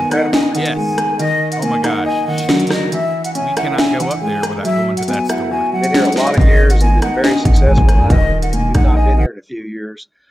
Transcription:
Already playing: grand piano D#3 B3
0.11 grand piano D#4, flute F#5, cross-stick, closed hi-hat
0.33 grand piano D#5, flute G#5, snare
0.55 grand piano D#3, flute F#5, closed hi-hat
0.65 closed hi-hat
0.76 grand piano G#3, flute G#5
0.98 cross-stick, closed hi-hat
1.19 grand piano D#3, flute D#5, closed hi-hat
1.52 flute F#5, closed hi-hat
1.62 grand piano A#3, flute G#5, closed hi-hat
1.84 grand piano D#4, flute F#5, cross-stick, closed hi-hat
2.06 grand piano D#5, flute G#5
2.27 grand piano D#3, flute F#5
2.38 closed hi-hat
2.49 grand piano F#3, snare
2.60 closed hi-hat
2.67 flute D#5, cross-stick, snare, closed hi-hat
2.74 closed hi-hat
2.92 grand piano E3, flute E5, closed hi-hat
3.24 flute F#5, closed hi-hat
3.35 grand piano C#4, flute G#5, closed hi-hat
3.57 grand piano E4, flute F#5, cross-stick, closed hi-hat
3.78 grand piano E5, flute G#5, snare
4.00 grand piano E3, flute F#5, closed hi-hat
4.11 closed hi-hat
4.22 grand piano G#3, flute G#5
4.43 cross-stick, closed hi-hat
4.65 grand piano F#3, flute E5, closed hi-hat
4.97 flute F#5, closed hi-hat
5.03 closed hi-hat
5.08 grand piano B3, flute G#5, closed hi-hat
5.13 closed hi-hat
5.29 grand piano E4, flute F#5, cross-stick, closed hi-hat
5.51 grand piano F#4, flute G#5
5.73 grand piano F#3, flute F#5
5.84 closed hi-hat
5.94 grand piano G#3, snare
6.05 closed hi-hat
6.12 flute D#5, snare, closed hi-hat
6.20 closed hi-hat
6.27 closed hi-hat
6.34 808-style bass G#1, grand piano D#3, flute D#5, kick, closed hi-hat
6.41 closed hi-hat
6.70 flute F#5, closed hi-hat
6.81 grand piano B3, flute G#5, closed hi-hat
7.02 grand piano D#4, flute F#5, cross-stick, closed hi-hat
7.24 grand piano D#5, flute G#5, snare
7.45 808-style bass G#1, grand piano D#3, flute F#5, kick, closed hi-hat
7.56 closed hi-hat
7.67 808-style bass G#1, grand piano G#3, flute G#5
7.78 808-style bass G#1, kick
7.89 cross-stick, closed hi-hat
7.99 808-style bass G#2
8.10 808-style bass D#1, grand piano D#3, flute D#5, kick, closed hi-hat
8.42 flute F#5, closed hi-hat
8.53 808-style bass E1, grand piano A#3, flute G#5, closed hi-hat
8.74 808-style bass A#1, grand piano D#4, flute F#5, kick, cross-stick, closed hi-hat
8.96 grand piano D#5, flute G#5
9.18 grand piano D#3, flute F#5

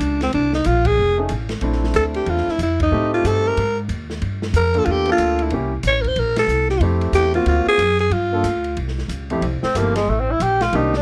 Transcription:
Already playing: alto saxophone D4
0.00 upright bass C#2, hi-hat pedal, ride
0.21 alto saxophone C4, snare, ride
0.33 upright bass C2, alto saxophone D4, ride
0.53 alto saxophone D#4, snare
0.64 upright bass A#1, alto saxophone F4, hi-hat pedal, ride
0.85 alto saxophone G#4, kick, ride
0.97 upright bass F1
1.18 grand piano A3 C#4 D#4 G#4
1.29 upright bass A1, hi-hat pedal, ride
1.49 snare, ride
1.61 upright bass A#1, grand piano A3 C4 D4 E4, ride
1.72 snare
1.84 snare
1.94 upright bass D2, alto saxophone A4, hi-hat pedal, ride
2.14 alto saxophone G4, ride
2.26 upright bass E2, alto saxophone F4, ride
2.37 snare
2.48 alto saxophone E4, muted upright bass stroke, snare
2.59 upright bass F2, hi-hat pedal, ride
2.63 alto saxophone E4
2.80 alto saxophone D#4, kick, ride
2.92 upright bass A2, grand piano A3 C4 D#4 G4
3.14 alto saxophone F4
3.24 upright bass G2, alto saxophone A4, hi-hat pedal, ride
3.47 alto saxophone A#4
3.57 upright bass G#2, ride
3.89 upright bass D#2, hi-hat pedal, ride
4.10 snare
4.22 upright bass G2, ride
4.42 snare
4.53 upright bass F2, alto saxophone A#4, hi-hat pedal, ride
4.74 grand piano A#3 D4 F4 A4, ride
4.78 alto saxophone A4
4.85 upright bass E2, alto saxophone F4, ride
4.91 alto saxophone G4
5.06 grand piano A#3 D4 F4 A4, ride
5.12 alto saxophone F4
5.18 upright bass D2, hi-hat pedal, ride
5.39 alto saxophone E4, ride
5.50 upright bass C2, grand piano A#3 C#4 E4 G4, ride
5.83 upright bass A1, hi-hat pedal, ride
5.87 alto saxophone C#5
6.01 alto saxophone A#4, kick, ride
6.08 alto saxophone C5
6.16 upright bass A#1, alto saxophone A#4, ride
6.36 alto saxophone A4, snare, ride
6.47 upright bass C2, hi-hat pedal
6.69 alto saxophone G4, snare
6.80 upright bass F2, grand piano A3 C4 E4 G4, ride
7.01 ride
7.12 upright bass E2, alto saxophone G4, hi-hat pedal, ride
7.34 grand piano A#3 C4 F4 F#4, alto saxophone F4, ride
7.46 upright bass D2, alto saxophone F4, ride
7.68 alto saxophone G#4
7.78 upright bass F#2, hi-hat pedal, ride
7.99 alto saxophone G#4, ride
8.10 upright bass G2, alto saxophone F4, ride
8.33 grand piano A#3 D4 F4 A4
8.43 upright bass D2, hi-hat pedal, ride
8.64 ride
8.77 upright bass C2, ride
8.88 snare
8.98 snare
9.08 upright bass C#2, hi-hat pedal, ride
9.30 grand piano F2 A3 C4 E4 G4, ride
9.41 upright bass C2, ride
9.63 tenor saxophone C4, muted upright bass stroke, snare
9.75 upright bass G1, grand piano F3 A3 C4 E4 G4, tenor saxophone A#3, hi-hat pedal, ride
9.96 tenor saxophone G#3, snare, ride
10.08 upright bass A1, tenor saxophone A3
10.20 tenor saxophone C4
10.31 tenor saxophone E4
10.40 upright bass A#1, tenor saxophone G4, hi-hat pedal, ride
10.61 tenor saxophone F4, snare, ride
10.73 upright bass C2, grand piano D#3 A#3 C4 D4 G4, tenor saxophone D#4, ride
10.93 tenor saxophone D4, snare

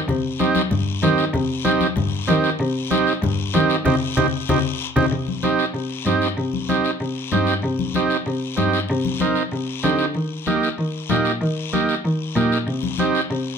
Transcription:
0.08 cello C3, low conga, long guiro
0.39 transistor combo organ C4 D#4 G4, high conga, short guiro
0.55 high conga, short guiro
0.71 cello G2, low conga, long guiro
1.02 cello D#3, transistor combo organ C4 D#4 G4, high conga, short guiro
1.18 short guiro
1.33 cello C3, low conga, long guiro
1.65 transistor combo organ C4 D#4 G4, high conga, short guiro
1.81 high conga, short guiro
1.96 cello G2, low conga, long guiro
2.27 cello D#3, transistor combo organ C4 D#4 G4, high conga, short guiro
2.44 short guiro
2.59 cello C3, long guiro
2.91 transistor combo organ C4 D#4 G4, high conga, short guiro
3.07 short guiro
3.22 cello G2, low conga, long guiro
3.54 cello D#3, transistor combo organ C4 D#4 G4, high conga, short guiro
3.70 short guiro
3.85 cello C3, transistor combo organ C4 D#4 G4, low conga, long guiro
4.17 cello C3, transistor combo organ C4 D#4 G4, low conga, long guiro
4.49 cello C3, transistor combo organ C4 D#4 G4, low conga, long guiro
4.96 cello C3, transistor combo organ C4 D#4 G4, low conga, long guiro
5.12 cello C3, long guiro
5.28 high conga
5.43 transistor combo organ C4 D#4 G4, high conga, short guiro
5.59 short guiro
5.74 cello C3, long guiro
6.05 cello G2, transistor combo organ C4 D#4 G4, high conga, short guiro
6.22 short guiro
6.37 cello C3, long guiro
6.53 high conga
6.69 transistor combo organ C4 D#4 G4, high conga, short guiro
6.84 short guiro
7.00 cello C3, long guiro
7.32 cello G2, transistor combo organ C4 D#4 G4, high conga, short guiro
7.47 short guiro
7.62 cello C3, long guiro
7.79 high conga
7.94 transistor combo organ C4 D#4 G4, high conga, short guiro
8.10 short guiro
8.26 cello C3, long guiro
8.57 cello G2, transistor combo organ C4 D#4 G4, high conga, short guiro
8.73 short guiro
8.89 cello C3, long guiro
9.05 high conga
9.20 transistor combo organ C4 D#4 A#4, high conga, short guiro
9.36 short guiro
9.51 cello C3, long guiro
9.83 cello D3, transistor combo organ C4 D#4 G4, high conga, short guiro
9.99 short guiro
10.14 cello D#3, long guiro
10.46 transistor combo organ A#3 D#4 G4, high conga, short guiro
10.63 short guiro
10.78 cello D#3, long guiro
11.09 cello A#2, transistor combo organ A#3 D#4 G4, high conga, short guiro
11.25 short guiro
11.41 cello D#3, long guiro
11.73 transistor combo organ A#3 D#4 G4, high conga, short guiro
11.89 short guiro
12.05 cello D#3, long guiro
12.36 cello A#2, transistor combo organ A#3 D#4 G4, high conga, short guiro
12.52 short guiro
12.67 cello C3, long guiro
12.83 high conga
12.98 transistor combo organ C4 D#4 G4, high conga, short guiro
13.15 short guiro
13.30 cello C3, long guiro

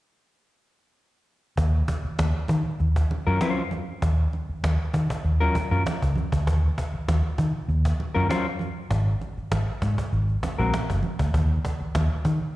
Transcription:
1.57 fingered electric bass D#2, cajon bass
1.88 cajon bass, muted conga
2.05 muted fingered electric bass stroke
2.19 fingered electric bass D#2, cajon slap, high conga
2.48 fingered electric bass D#3, cajon bass, cajon slap, muted conga
2.80 fingered electric bass D#2, cajon slap
2.96 cajon bass, cajon slap
3.11 muted conga
3.27 fingered electric bass F#2, clean electric guitar F#3 C#4 F4 A#4, cajon slap
3.41 clean electric guitar F#3 C#4 F4 C5, cajon slap, high conga
3.71 cajon slap, high conga
4.02 fingered electric bass D#2, cajon bass
4.33 cajon slap, muted conga
4.49 muted fingered electric bass stroke
4.64 fingered electric bass D#2, cajon slap, high conga
4.94 fingered electric bass D#3, cajon bass, cajon slap, muted conga
5.10 cajon bass
5.24 fingered electric bass D#2, cajon slap
5.40 clean electric guitar F#3 C#4 F4 A#4, cajon slap
5.55 cajon bass, muted conga, low conga
5.71 fingered electric bass F#2, clean electric guitar F#3 C#4 F4 A#4, cajon slap
5.85 muted fingered electric bass stroke, cajon slap, high conga
6.02 fingered electric bass C#2, cajon bass
6.16 cajon slap, high conga
6.32 fingered electric bass D2, cajon bass
6.47 fingered electric bass D#2, cajon bass
6.78 cajon bass
6.94 muted fingered electric bass stroke
7.08 fingered electric bass D#2, cajon slap, high conga
7.38 fingered electric bass D#3, cajon bass, cajon slap, muted conga
7.68 fingered electric bass D#2, cajon slap
7.85 cajon bass, cajon slap
8.00 muted conga
8.14 fingered electric bass F#2, clean electric guitar F#3 C#4 F4 A#4, cajon slap
8.29 clean electric guitar F#3 C#4 F4 C5, cajon slap, high conga
8.59 cajon slap, high conga
8.91 fingered electric bass G#1, cajon bass
9.21 cajon slap, muted conga
9.37 muted fingered electric bass stroke, cajon slap
9.51 fingered electric bass G#1, cajon slap, high conga
9.82 fingered electric bass G#2, cajon bass, cajon slap, muted conga
9.98 cajon bass
10.13 fingered electric bass G#1, cajon slap
10.29 cajon slap
10.43 cajon bass, muted conga, low conga
10.58 fingered electric bass A#1, clean electric guitar G#3 C4 F#4 A#4, cajon slap
10.73 muted fingered electric bass stroke, cajon slap, high conga
10.90 fingered electric bass F#1, cajon bass
11.03 cajon slap, high conga
11.19 fingered electric bass D2, cajon bass
11.34 fingered electric bass D#2, cajon bass
11.65 cajon bass, muted conga
11.81 muted fingered electric bass stroke
11.95 fingered electric bass D#2, cajon slap, high conga
12.25 fingered electric bass D#3, cajon bass, cajon slap, muted conga

